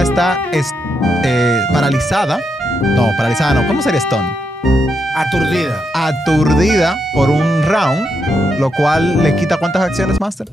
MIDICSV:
0, 0, Header, 1, 5, 480
1, 0, Start_track
1, 0, Key_signature, -3, "minor"
1, 0, Tempo, 453858
1, 1068, Time_signature, 4, 2, 24, 8
1, 7801, Tempo, 447761
1, 10809, End_track
2, 0, Start_track
2, 0, Title_t, "Bandoneon"
2, 0, Program_c, 0, 23
2, 1084, Note_on_c, 0, 79, 68
2, 1322, Note_on_c, 0, 77, 76
2, 1323, Note_off_c, 0, 79, 0
2, 1990, Note_off_c, 0, 77, 0
2, 2042, Note_on_c, 0, 74, 59
2, 2507, Note_on_c, 0, 75, 64
2, 2526, Note_off_c, 0, 74, 0
2, 2727, Note_off_c, 0, 75, 0
2, 2744, Note_on_c, 0, 77, 67
2, 2965, Note_off_c, 0, 77, 0
2, 2994, Note_on_c, 0, 79, 61
2, 3905, Note_off_c, 0, 79, 0
2, 4912, Note_on_c, 0, 82, 69
2, 5138, Note_off_c, 0, 82, 0
2, 5158, Note_on_c, 0, 79, 69
2, 5841, Note_off_c, 0, 79, 0
2, 5864, Note_on_c, 0, 75, 60
2, 6319, Note_off_c, 0, 75, 0
2, 6352, Note_on_c, 0, 77, 65
2, 6604, Note_off_c, 0, 77, 0
2, 6613, Note_on_c, 0, 79, 66
2, 6718, Note_off_c, 0, 79, 0
2, 6837, Note_on_c, 0, 81, 70
2, 6946, Note_off_c, 0, 81, 0
2, 7075, Note_on_c, 0, 78, 75
2, 7818, Note_on_c, 0, 74, 67
2, 7819, Note_off_c, 0, 78, 0
2, 8302, Note_on_c, 0, 76, 65
2, 8304, Note_off_c, 0, 74, 0
2, 8515, Note_off_c, 0, 76, 0
2, 8520, Note_on_c, 0, 78, 66
2, 8688, Note_off_c, 0, 78, 0
2, 8706, Note_on_c, 0, 79, 56
2, 8763, Note_off_c, 0, 79, 0
2, 8766, Note_on_c, 0, 77, 70
2, 9011, Note_off_c, 0, 77, 0
2, 9016, Note_on_c, 0, 75, 69
2, 9121, Note_off_c, 0, 75, 0
2, 9251, Note_on_c, 0, 79, 66
2, 9692, Note_off_c, 0, 79, 0
2, 9735, Note_on_c, 0, 74, 60
2, 10174, Note_off_c, 0, 74, 0
2, 10210, Note_on_c, 0, 77, 63
2, 10311, Note_off_c, 0, 77, 0
2, 10327, Note_on_c, 0, 77, 53
2, 10435, Note_off_c, 0, 77, 0
2, 10474, Note_on_c, 0, 75, 61
2, 10809, Note_off_c, 0, 75, 0
2, 10809, End_track
3, 0, Start_track
3, 0, Title_t, "Cello"
3, 0, Program_c, 1, 42
3, 0, Note_on_c, 1, 68, 64
3, 113, Note_on_c, 1, 67, 76
3, 129, Note_off_c, 1, 68, 0
3, 484, Note_on_c, 1, 65, 56
3, 499, Note_off_c, 1, 67, 0
3, 579, Note_on_c, 1, 63, 49
3, 594, Note_off_c, 1, 65, 0
3, 941, Note_off_c, 1, 63, 0
3, 3447, Note_on_c, 1, 63, 54
3, 3686, Note_on_c, 1, 65, 60
3, 3702, Note_off_c, 1, 63, 0
3, 3924, Note_on_c, 1, 67, 73
3, 3939, Note_off_c, 1, 65, 0
3, 4782, Note_off_c, 1, 67, 0
3, 10809, End_track
4, 0, Start_track
4, 0, Title_t, "Grand piano"
4, 0, Program_c, 2, 0
4, 891, Note_on_c, 2, 38, 35
4, 948, Note_on_c, 2, 39, 42
4, 949, Note_off_c, 2, 38, 0
4, 1006, Note_on_c, 2, 40, 54
4, 1008, Note_off_c, 2, 39, 0
4, 1059, Note_on_c, 2, 50, 41
4, 1062, Note_on_c, 2, 53, 50
4, 1064, Note_on_c, 2, 56, 41
4, 1066, Note_on_c, 2, 41, 46
4, 1067, Note_off_c, 2, 40, 0
4, 1070, Note_on_c, 2, 65, 46
4, 1265, Note_off_c, 2, 50, 0
4, 1267, Note_off_c, 2, 56, 0
4, 1268, Note_off_c, 2, 41, 0
4, 1268, Note_off_c, 2, 53, 0
4, 1270, Note_off_c, 2, 65, 0
4, 1789, Note_on_c, 2, 53, 39
4, 1791, Note_on_c, 2, 50, 34
4, 1794, Note_on_c, 2, 56, 32
4, 1795, Note_on_c, 2, 65, 38
4, 1797, Note_on_c, 2, 41, 42
4, 1989, Note_off_c, 2, 50, 0
4, 1991, Note_off_c, 2, 56, 0
4, 1992, Note_off_c, 2, 41, 0
4, 1992, Note_off_c, 2, 65, 0
4, 1993, Note_off_c, 2, 53, 0
4, 2800, Note_on_c, 2, 40, 37
4, 2860, Note_off_c, 2, 40, 0
4, 2861, Note_on_c, 2, 41, 39
4, 2920, Note_off_c, 2, 41, 0
4, 2925, Note_on_c, 2, 42, 52
4, 2968, Note_on_c, 2, 31, 44
4, 2969, Note_on_c, 2, 55, 45
4, 2972, Note_on_c, 2, 43, 47
4, 2972, Note_on_c, 2, 50, 45
4, 2973, Note_on_c, 2, 59, 42
4, 2976, Note_on_c, 2, 67, 47
4, 2983, Note_off_c, 2, 42, 0
4, 3175, Note_off_c, 2, 31, 0
4, 3175, Note_off_c, 2, 55, 0
4, 3176, Note_off_c, 2, 43, 0
4, 3177, Note_off_c, 2, 50, 0
4, 3177, Note_off_c, 2, 59, 0
4, 3178, Note_off_c, 2, 67, 0
4, 3692, Note_on_c, 2, 50, 34
4, 3696, Note_on_c, 2, 38, 34
4, 3697, Note_on_c, 2, 59, 28
4, 3698, Note_on_c, 2, 55, 29
4, 3698, Note_on_c, 2, 67, 34
4, 3899, Note_off_c, 2, 50, 0
4, 3900, Note_off_c, 2, 38, 0
4, 3900, Note_off_c, 2, 59, 0
4, 3901, Note_off_c, 2, 55, 0
4, 3901, Note_off_c, 2, 67, 0
4, 4899, Note_on_c, 2, 36, 49
4, 4899, Note_on_c, 2, 51, 42
4, 4901, Note_on_c, 2, 60, 39
4, 4901, Note_on_c, 2, 67, 49
4, 4903, Note_on_c, 2, 48, 48
4, 4906, Note_on_c, 2, 58, 41
4, 5109, Note_off_c, 2, 51, 0
4, 5110, Note_off_c, 2, 36, 0
4, 5110, Note_off_c, 2, 67, 0
4, 5111, Note_off_c, 2, 48, 0
4, 5111, Note_off_c, 2, 60, 0
4, 5113, Note_off_c, 2, 58, 0
4, 5629, Note_on_c, 2, 43, 36
4, 5630, Note_on_c, 2, 51, 31
4, 5632, Note_on_c, 2, 58, 26
4, 5637, Note_on_c, 2, 31, 35
4, 5638, Note_on_c, 2, 67, 34
4, 5639, Note_on_c, 2, 60, 28
4, 5838, Note_off_c, 2, 43, 0
4, 5838, Note_off_c, 2, 51, 0
4, 5839, Note_off_c, 2, 58, 0
4, 5841, Note_off_c, 2, 31, 0
4, 5842, Note_off_c, 2, 67, 0
4, 5843, Note_off_c, 2, 60, 0
4, 6640, Note_on_c, 2, 35, 38
4, 6701, Note_on_c, 2, 36, 37
4, 6710, Note_off_c, 2, 35, 0
4, 6761, Note_on_c, 2, 37, 47
4, 6771, Note_off_c, 2, 36, 0
4, 6802, Note_on_c, 2, 50, 53
4, 6806, Note_on_c, 2, 38, 50
4, 6807, Note_on_c, 2, 57, 40
4, 6809, Note_on_c, 2, 60, 39
4, 6809, Note_on_c, 2, 66, 50
4, 6830, Note_off_c, 2, 37, 0
4, 7022, Note_off_c, 2, 50, 0
4, 7024, Note_off_c, 2, 38, 0
4, 7024, Note_off_c, 2, 57, 0
4, 7025, Note_off_c, 2, 60, 0
4, 7025, Note_off_c, 2, 66, 0
4, 7542, Note_on_c, 2, 60, 30
4, 7543, Note_on_c, 2, 50, 34
4, 7544, Note_on_c, 2, 45, 38
4, 7544, Note_on_c, 2, 57, 31
4, 7547, Note_on_c, 2, 33, 43
4, 7552, Note_on_c, 2, 66, 39
4, 7752, Note_off_c, 2, 50, 0
4, 7752, Note_off_c, 2, 60, 0
4, 7753, Note_off_c, 2, 45, 0
4, 7753, Note_off_c, 2, 57, 0
4, 7754, Note_off_c, 2, 33, 0
4, 7757, Note_off_c, 2, 66, 0
4, 8585, Note_on_c, 2, 40, 39
4, 8641, Note_on_c, 2, 41, 40
4, 8642, Note_off_c, 2, 40, 0
4, 8698, Note_on_c, 2, 42, 53
4, 8700, Note_off_c, 2, 41, 0
4, 8757, Note_on_c, 2, 51, 48
4, 8759, Note_off_c, 2, 42, 0
4, 8759, Note_on_c, 2, 43, 58
4, 8760, Note_on_c, 2, 31, 55
4, 8761, Note_on_c, 2, 55, 44
4, 8762, Note_on_c, 2, 60, 48
4, 8762, Note_on_c, 2, 67, 52
4, 8961, Note_off_c, 2, 51, 0
4, 8962, Note_off_c, 2, 31, 0
4, 8962, Note_off_c, 2, 43, 0
4, 8963, Note_off_c, 2, 55, 0
4, 8963, Note_off_c, 2, 60, 0
4, 8963, Note_off_c, 2, 67, 0
4, 9486, Note_on_c, 2, 51, 33
4, 9486, Note_on_c, 2, 55, 30
4, 9487, Note_on_c, 2, 31, 38
4, 9487, Note_on_c, 2, 43, 44
4, 9491, Note_on_c, 2, 67, 37
4, 9494, Note_on_c, 2, 60, 31
4, 9679, Note_off_c, 2, 55, 0
4, 9680, Note_off_c, 2, 43, 0
4, 9684, Note_off_c, 2, 31, 0
4, 9685, Note_off_c, 2, 51, 0
4, 9687, Note_off_c, 2, 67, 0
4, 9689, Note_off_c, 2, 60, 0
4, 9695, Note_on_c, 2, 55, 52
4, 9696, Note_on_c, 2, 43, 62
4, 9696, Note_on_c, 2, 59, 47
4, 9698, Note_on_c, 2, 50, 56
4, 9700, Note_on_c, 2, 31, 61
4, 9704, Note_on_c, 2, 65, 59
4, 9909, Note_off_c, 2, 55, 0
4, 9910, Note_off_c, 2, 43, 0
4, 9910, Note_off_c, 2, 59, 0
4, 9911, Note_off_c, 2, 31, 0
4, 9911, Note_off_c, 2, 50, 0
4, 9914, Note_off_c, 2, 65, 0
4, 10496, Note_on_c, 2, 33, 37
4, 10557, Note_off_c, 2, 33, 0
4, 10561, Note_on_c, 2, 34, 41
4, 10620, Note_off_c, 2, 34, 0
4, 10622, Note_on_c, 2, 35, 47
4, 10663, Note_on_c, 2, 48, 51
4, 10668, Note_on_c, 2, 55, 43
4, 10670, Note_on_c, 2, 58, 38
4, 10673, Note_on_c, 2, 36, 51
4, 10674, Note_on_c, 2, 63, 48
4, 10680, Note_off_c, 2, 35, 0
4, 10809, Note_off_c, 2, 36, 0
4, 10809, Note_off_c, 2, 48, 0
4, 10809, Note_off_c, 2, 55, 0
4, 10809, Note_off_c, 2, 58, 0
4, 10809, Note_off_c, 2, 63, 0
4, 10809, End_track
5, 0, Start_track
5, 0, Title_t, "Double bass"
5, 0, Program_c, 3, 43
5, 820, Note_on_c, 3, 39, 39
5, 1051, Note_off_c, 3, 39, 0
5, 1057, Note_on_c, 3, 41, 68
5, 1264, Note_off_c, 3, 41, 0
5, 1782, Note_on_c, 3, 41, 47
5, 1985, Note_off_c, 3, 41, 0
5, 2740, Note_on_c, 3, 29, 33
5, 2967, Note_off_c, 3, 29, 0
5, 2973, Note_on_c, 3, 31, 75
5, 3177, Note_off_c, 3, 31, 0
5, 3690, Note_on_c, 3, 38, 44
5, 3897, Note_off_c, 3, 38, 0
5, 4909, Note_on_c, 3, 36, 64
5, 5114, Note_off_c, 3, 36, 0
5, 5634, Note_on_c, 3, 31, 45
5, 5840, Note_off_c, 3, 31, 0
5, 6601, Note_on_c, 3, 36, 31
5, 6827, Note_off_c, 3, 36, 0
5, 6833, Note_on_c, 3, 38, 75
5, 7037, Note_off_c, 3, 38, 0
5, 7553, Note_on_c, 3, 33, 44
5, 7757, Note_off_c, 3, 33, 0
5, 8515, Note_on_c, 3, 29, 38
5, 8753, Note_off_c, 3, 29, 0
5, 8759, Note_on_c, 3, 31, 72
5, 8962, Note_off_c, 3, 31, 0
5, 9481, Note_on_c, 3, 31, 45
5, 9682, Note_off_c, 3, 31, 0
5, 9710, Note_on_c, 3, 31, 72
5, 9917, Note_off_c, 3, 31, 0
5, 10447, Note_on_c, 3, 34, 36
5, 10672, Note_off_c, 3, 34, 0
5, 10679, Note_on_c, 3, 36, 63
5, 10809, Note_off_c, 3, 36, 0
5, 10809, End_track
0, 0, End_of_file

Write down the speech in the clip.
está es- eh, paralizada. No, paralizada no. ¿Cómo sería stun? Aturdida. Aturdida por un round, lo cual le quita cuántas acciones, Master.